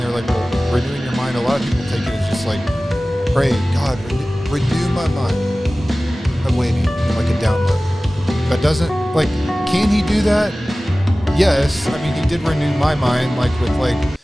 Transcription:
Already playing: grand piano E5
0.28 fingered electric bass F#1, tine electric piano B3 F#4 A4 D5, kick, snare
0.51 fingered electric bass E1, tine electric piano E3 B3 E4 G4 D5, kick, snare, crash
1.13 snare
1.48 snare
1.60 snare
1.72 fingered electric bass G1, tine electric piano D3 G3 B3, kick, crash, muted conga, low conga
2.06 tine electric piano E5, kick, closed hi-hat, high conga
2.19 fingered electric bass G1
2.31 snare, closed hi-hat
2.49 muted conga, high conga
2.67 fingered electric bass A1, tine electric piano D5, kick, closed hi-hat, high conga, low conga
2.91 tine electric piano B4, kick, closed hi-hat
3.09 muted conga
3.27 fingered electric bass B1, kick, closed hi-hat
3.38 high conga
3.50 fingered electric bass F#1, tine electric piano A4, snare, closed hi-hat, muted conga
3.68 muted conga
3.86 fingered electric bass G#1, kick, closed hi-hat, high conga
4.10 fingered electric bass G1, tine electric piano G4, kick, closed hi-hat, low conga
4.28 muted conga
4.46 kick, closed hi-hat, high conga
4.58 fingered electric bass B1, snare
4.69 tine electric piano G4, snare, closed hi-hat
4.88 muted conga, high conga
5.06 fingered electric bass G1, tine electric piano D3 G3 B3, kick, closed hi-hat, high conga, low conga
5.24 tine electric piano A#4
5.29 fingered electric bass G2, tine electric piano B4, kick, closed hi-hat
5.48 muted conga
5.65 fingered electric bass D2, kick, closed hi-hat
5.79 high conga
5.88 snare, closed hi-hat, muted conga
6.08 muted conga
6.25 fingered electric bass F1, kick, snare, closed hi-hat, high conga
6.49 fingered electric bass E1, tine electric piano E3 G3 B3, kick, closed hi-hat, low conga
6.84 tine electric piano D5, kick, closed hi-hat, high conga
6.96 fingered electric bass E1, snare
7.08 snare, closed hi-hat, muted conga
7.26 high conga
7.45 fingered electric bass F#1, tine electric piano B4, kick, closed hi-hat, high conga, low conga
7.67 tine electric piano A4, kick, closed hi-hat, muted conga
7.87 muted conga
8.04 fingered electric bass G1, kick, closed hi-hat
8.18 high conga
8.27 fingered electric bass E1, tine electric piano G4, snare, closed hi-hat, muted conga
8.46 closed hi-hat, muted conga
8.63 fingered electric bass D#2, kick, closed hi-hat, high conga
8.74 closed hi-hat
8.89 tine electric piano F#4
9.23 fingered electric bass D2, tine electric piano E3 F#3 D4, kick, snare, crash
9.48 tine electric piano F#4
9.83 fingered electric bass D2, kick, snare
10.08 fingered electric bass D2, tine electric piano E3 F#3 D4 A4, kick, snare, crash
10.68 snare
10.87 mid tom
11.07 floor tom
11.27 fingered electric bass D2, tine electric piano D3 D4 F#4 A4 E5, kick, crash, low conga
11.62 kick, ride, high conga
11.75 snare
11.85 fingered electric bass D3, tine electric piano D4 F#4 A4 E5, snare, ride, muted conga
12.05 muted conga, high conga
12.23 fingered electric bass A1, kick, ride, high conga, low conga
12.45 fingered electric bass D3, tine electric piano D4 F#4 A4 E5, kick, ride, muted conga
12.65 muted conga
12.83 fingered electric bass A1, saxophone section D3 A3 F#4, kick, ride, high conga
12.96 high conga
13.06 saxophone section D3 A3 F#4, tine electric piano D4 F#4 A4 E5, snare, ride, muted conga
13.43 fingered electric bass D#2, kick, snare, ride, high conga
13.67 fingered electric bass D2, tine electric piano D3 D4 F#4 A4 E5, kick, ride, low conga
14.02 kick, ride, high conga

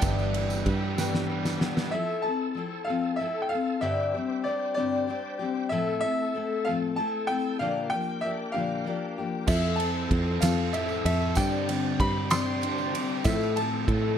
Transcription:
0.00 fingered electric bass G1, steel-string acoustic guitar G2, upright piano G4 B4 E5, grand piano G5, kick, ride, tambourine
0.05 steel-string acoustic guitar E3 G3 B3 D4 G4, tonewheel organ B4 G5 E6
0.19 tambourine
0.34 overdriven electric guitar E3, ride
0.50 tambourine
0.66 fingered electric bass G2, steel-string acoustic guitar G3 B3 D4 G4, kick, ride, tambourine
0.98 steel-string acoustic guitar G2 E3 G3 B3 D4 G4, upright piano G4 B4 G5, snare, tambourine
1.14 snare
1.30 overdriven electric guitar G3
1.45 snare, tambourine
1.61 steel-string acoustic guitar G3 B3 D4 G4, snare
1.77 snare, tambourine
1.91 steel-string acoustic guitar F3 C4 E4 A4, tonewheel organ A4 A5 E6, grand piano E5
2.22 steel-string acoustic guitar E4 A4, grand piano A5
2.28 steel-string acoustic guitar C4
2.55 steel-string acoustic guitar F3 C4 E4 A4
2.85 steel-string acoustic guitar A4, grand piano F5
2.90 steel-string acoustic guitar F3 C4
3.16 steel-string acoustic guitar F3, grand piano E5
3.20 steel-string acoustic guitar C4 E4 A4
3.42 grand piano G5
3.49 steel-string acoustic guitar A4, grand piano F5
3.55 steel-string acoustic guitar C4
3.81 steel-string acoustic guitar G2 D3 G3 C4 D4 G4, tonewheel organ C5 G5 D6, grand piano E5
4.14 steel-string acoustic guitar G3 C4 D4 G4
4.44 steel-string acoustic guitar G3 C4, grand piano D5
4.48 steel-string acoustic guitar D4 G4
4.74 steel-string acoustic guitar G3 C4 D4 G4, grand piano D5
4.79 steel-string acoustic guitar G2 D3
5.07 steel-string acoustic guitar G3 C4 D4 G4
5.39 steel-string acoustic guitar G3 C4 D4 G4
5.69 steel-string acoustic guitar A2 F3 A3 C4 E4 A4, tonewheel organ A4 A5 E6, grand piano E5
6.01 steel-string acoustic guitar E4 A4, grand piano E5
6.05 steel-string acoustic guitar A3 C4
6.35 steel-string acoustic guitar A3 C4 E4 A4
6.65 steel-string acoustic guitar F3 A3 C4 A4, grand piano F5
6.70 steel-string acoustic guitar A2
6.96 steel-string acoustic guitar A3 C4 E4 A4, grand piano A5
7.27 steel-string acoustic guitar C4 E4 A4, grand piano G5
7.31 steel-string acoustic guitar A3
7.59 steel-string acoustic guitar A#2 D3 F3 A#3 D4 G4, tonewheel organ A#4 G5 D6, grand piano F5
7.90 steel-string acoustic guitar A#3 D4 G4, grand piano G5
7.94 steel-string acoustic guitar F3
8.21 steel-string acoustic guitar F3 A#3, grand piano E5
8.25 steel-string acoustic guitar D4 G4
8.52 steel-string acoustic guitar A#2 D3 F3 A#3 D4 G4, grand piano F5
8.84 steel-string acoustic guitar F3 A#3 D4 G4
9.18 steel-string acoustic guitar F3 A#3 D4 G4
9.47 fingered electric bass F2, steel-string acoustic guitar F3 C4 E4 A4, upright piano F4 A4 C5 E5, tonewheel organ A4 E6, grand piano E5, kick, crash, tambourine
9.63 tambourine
9.76 steel-string acoustic guitar A4, grand piano A5, ride
9.81 steel-string acoustic guitar C4 E4
10.10 fingered electric bass F2, steel-string acoustic guitar F3 C4 E4 A4, kick, ride
10.41 fingered electric bass F2, steel-string acoustic guitar C4 A4, upright piano A4 C5, grand piano F5, snare, ride, tambourine
10.45 steel-string acoustic guitar F3
10.73 steel-string acoustic guitar F3 C4 E4 A4, grand piano E5, ride, tambourine
10.89 tambourine
11.05 fingered electric bass F2, steel-string acoustic guitar C4 E4 A4, grand piano E5, ride
11.35 steel-string acoustic guitar G2 D3 G3 C4 D4 G4, fingered electric bass G2, upright piano D4 G4 C5 D5, tonewheel organ C5 G5 D6, grand piano G5, kick, ride, tambourine
11.52 tambourine
11.67 overdriven electric guitar D3, steel-string acoustic guitar G3 C4 D4 G4, ride
11.99 fingered electric bass G2, steel-string acoustic guitar G3 C4 D4 G4, grand piano B5, kick, ride
12.30 steel-string acoustic guitar G2 D3 G3 C4 D4 G4, upright piano D4 G4 C5 D5, grand piano C6, snare, ride, tambourine
12.61 steel-string acoustic guitar G3 C4 D4, ride, tambourine
12.66 steel-string acoustic guitar G4
12.78 tambourine
12.93 steel-string acoustic guitar C4 D4 G4, ride
12.97 steel-string acoustic guitar G3
13.24 fingered electric bass A2, steel-string acoustic guitar A2 F3 A3 C4 E4 A4, upright piano F4 A4 C5 E5, tonewheel organ A4 A5 E6, grand piano E5, kick, ride, tambourine
13.40 tambourine
13.56 overdriven electric guitar F3, steel-string acoustic guitar A3 C4 A4, grand piano A5, ride
13.88 fingered electric bass A2, steel-string acoustic guitar A3 C4 E4 A4, kick, ride

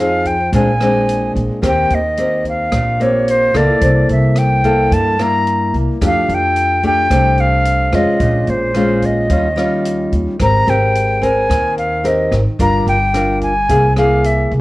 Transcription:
Already playing: upright bass F2, nylon-string guitar F3 C4
0.00 nylon-string guitar D#4 G#4, flute F5
0.25 flute G5, kick, closed hi-hat
0.53 upright bass A#1, nylon-string guitar A#2 G#3 C4 D4, flute G#5, kick, closed hi-hat
0.81 nylon-string guitar G#3 C4 D4, cross-stick, closed hi-hat
1.09 closed hi-hat
1.35 upright bass A#1, kick, closed hi-hat
1.62 upright bass D#2, nylon-string guitar D#3 A#3 C4 G4, kick, cross-stick, closed hi-hat
1.67 flute G5
1.90 upright bass D#2, closed hi-hat
1.95 flute D#5
2.17 nylon-string guitar A#3 C4 G4, closed hi-hat
2.45 kick, closed hi-hat
2.49 flute F5
2.72 upright bass A#1, nylon-string guitar A#2, kick, cross-stick, closed hi-hat
3.00 nylon-string guitar A#3 C4 G4, flute C#5, closed hi-hat
3.27 flute C5, closed hi-hat
3.54 upright bass C#2, nylon-string guitar A#3 E4 A4, flute D5, kick, cross-stick, closed hi-hat
3.81 upright bass C2, nylon-string guitar C3, kick, closed hi-hat
4.09 upright bass C2, flute E5, closed hi-hat
4.36 flute G5, cross-stick, closed hi-hat
4.64 nylon-string guitar A#3 E4 A4, kick, closed hi-hat
4.91 upright bass G2, nylon-string guitar G3, flute A5, kick, closed hi-hat
5.19 nylon-string guitar A#3 E4, flute A#5, cross-stick, closed hi-hat
5.47 closed hi-hat
5.74 upright bass C2, kick, closed hi-hat
6.01 upright bass F2, nylon-string guitar F3 A3 D4 G4, kick, cross-stick, closed hi-hat
6.06 flute F5
6.29 upright bass F2, closed hi-hat
6.34 flute G5
6.56 closed hi-hat
6.83 nylon-string guitar A3 D4 G4, flute G5, kick, closed hi-hat
7.11 upright bass C2, nylon-string guitar C3 A3 D4 G4, kick, cross-stick, closed hi-hat
7.38 flute F5, closed hi-hat
7.66 closed hi-hat
7.93 upright bass F2, nylon-string guitar G#3 C#4 F4, flute D#5, kick, cross-stick, closed hi-hat
8.20 upright bass A#1, nylon-string guitar A#2, kick, closed hi-hat
8.47 upright bass A#1, flute C5, closed hi-hat
8.75 nylon-string guitar G#3 C#4 F4, cross-stick, closed hi-hat
9.02 flute D#5, kick, closed hi-hat
9.30 upright bass D#2, nylon-string guitar D#3 G3 C#4 F4, kick, closed hi-hat
9.56 nylon-string guitar G3 C#4 F4, cross-stick, closed hi-hat
9.85 closed hi-hat
10.12 upright bass D#2, kick, closed hi-hat
10.39 upright bass G#1, nylon-string guitar G#3 C4 G4 A#4, flute A#5, kick, cross-stick, closed hi-hat
10.67 upright bass G#1, nylon-string guitar C4 G4 A#4, flute G5, closed hi-hat
10.95 closed hi-hat
11.21 nylon-string guitar C4 A#4, flute G#5, kick, closed hi-hat
11.49 upright bass D#2, nylon-string guitar D#3, kick, cross-stick, closed hi-hat
11.78 flute F5, closed hi-hat
12.04 nylon-string guitar C4 G4 A#4, flute D#5, closed hi-hat
12.32 upright bass G#1, kick, cross-stick, closed hi-hat
12.59 upright bass G1, nylon-string guitar G3 D4 F4 A#4, flute A#5, kick, closed hi-hat
12.87 upright bass G1, flute G5, closed hi-hat
13.14 nylon-string guitar D4 F4 A#4, cross-stick, closed hi-hat
13.41 flute G#5, kick, closed hi-hat
13.69 upright bass C2, nylon-string guitar C3 A#3 E4 G#4, kick, closed hi-hat
13.96 nylon-string guitar A#3 E4 G#4, flute F5, cross-stick, closed hi-hat
14.24 flute E5, closed hi-hat
14.51 upright bass C2, kick, closed hi-hat

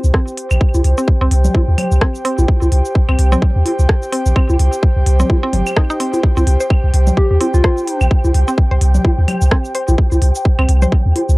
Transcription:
Already playing: analog synth pad G4 C5 G5
0.04 sub bass C2, cabasa
0.14 synth arpeggio sound C4, kick, cross-stick
0.28 cabasa
0.38 open hi-hat
0.51 sub bass A#1, cabasa, claves
0.61 kick
0.74 sub bass C2, high conga, cabasa
0.84 sub bass C2, open hi-hat
0.98 synth arpeggio sound C4, cabasa
1.08 kick
1.21 sub bass C2, synth arpeggio sound C4
1.31 sub bass C2, open hi-hat
1.45 low conga, cabasa
1.55 kick, high conga
1.68 sub bass D#2
1.78 open hi-hat, low conga, claves
1.92 sub bass C2, cabasa
2.01 synth arpeggio sound C4, kick, cross-stick
2.15 cabasa
2.25 synth arpeggio sound C4, open hi-hat
2.38 sub bass A#1, high conga, cabasa
2.48 kick
2.62 sub bass C2, high conga, cabasa
2.72 sub bass C2, open hi-hat
2.85 cabasa
2.95 kick
3.09 sub bass C2, synth arpeggio sound C4, claves
3.19 sub bass C2, open hi-hat
3.32 synth arpeggio sound C4, low conga, cabasa
3.42 kick
3.56 sub bass D#2
3.66 open hi-hat, high conga
3.79 sub bass C2, cabasa
3.89 kick, cross-stick
4.03 cabasa
4.12 synth arpeggio sound C4, open hi-hat
4.26 sub bass A#1, cabasa
4.36 synth arpeggio sound C4, kick, claves
4.49 sub bass C2, high conga, cabasa
4.59 sub bass C2, open hi-hat
4.73 cabasa
4.83 kick
4.96 sub bass C2
5.06 sub bass C2, open hi-hat
5.20 synth arpeggio sound C4, low conga, cabasa
5.30 kick, high conga
5.43 synth arpeggio sound C4
5.53 sub bass G1, open hi-hat, low conga
5.67 cabasa, claves
5.76 synth arpeggio sound D#4, kick, cross-stick
5.90 synth arpeggio sound D#4, cabasa
6.00 synth arpeggio sound C4, open hi-hat
6.14 open hi-hat, high conga, cabasa
6.23 synth texture G5, kick
6.37 sub bass C2, synth arpeggio sound C4, high conga, cabasa
6.47 sub bass C2, open hi-hat
6.60 synth arpeggio sound C5, cabasa
6.70 kick, claves
6.84 sub bass C2
6.94 sub bass C2, open hi-hat
7.07 low conga, cabasa
7.17 soft synth lead G4, kick
7.31 sub bass D#2, soft synth lead G4
7.41 synth arpeggio sound C4, open hi-hat, high conga
7.54 sub bass C2, soft synth lead F4, cabasa
7.64 synth arpeggio sound C5, kick, cross-stick
7.78 cabasa
7.87 open hi-hat
8.01 sub bass A#1, cabasa, claves
8.11 kick
8.24 sub bass C2, high conga, cabasa
8.34 sub bass C2, open hi-hat
8.48 synth arpeggio sound C4, cabasa
8.58 kick
8.71 sub bass C2, synth arpeggio sound C5
8.81 sub bass C2, open hi-hat
8.95 low conga, cabasa
9.05 kick, high conga
9.18 sub bass D#2
9.28 open hi-hat, low conga, claves
9.42 sub bass C2, cabasa
9.51 synth arpeggio sound C4, kick, cross-stick
9.65 cabasa
9.75 synth arpeggio sound C5, open hi-hat
9.88 sub bass A#1, high conga, cabasa
9.98 kick
10.12 sub bass C2, high conga, cabasa
10.22 sub bass C2, open hi-hat
10.35 cabasa
10.45 kick
10.59 sub bass C2, synth arpeggio sound C4, claves
10.69 sub bass C2, open hi-hat
10.82 synth arpeggio sound C5, low conga, cabasa
10.92 kick
11.06 sub bass D#2
11.16 open hi-hat, high conga
11.29 sub bass C2, cabasa

